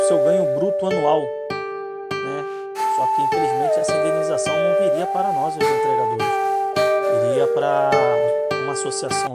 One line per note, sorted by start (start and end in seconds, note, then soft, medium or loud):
0.00 1.50 G4 medium
0.00 0.39 A4 medium
0.00 1.47 D5 medium
0.91 2.81 A4 medium
1.50 2.10 G4 medium
2.11 3.88 G4 medium
2.77 3.36 A5 medium
3.32 5.22 A4 medium
3.32 3.72 G5 medium
3.72 3.91 D#5 medium
3.88 4.46 G4 medium
3.88 4.47 D#5 medium
4.46 6.19 G4 medium
4.46 5.06 D5 medium
5.04 5.61 G5 medium
5.61 7.51 A4 medium
5.61 6.14 A5 medium
6.19 6.76 G4 medium
6.19 6.72 G5 medium
6.75 8.50 G4 medium
6.75 7.02 D#5 medium
7.02 7.40 D5 medium
7.40 7.63 A#4 medium
7.61 7.93 D#5 medium
7.91 9.27 A4 medium
7.91 8.51 D5 medium
8.51 9.10 G4 medium
9.10 9.27 G4 medium
9.10 9.27 G5 loud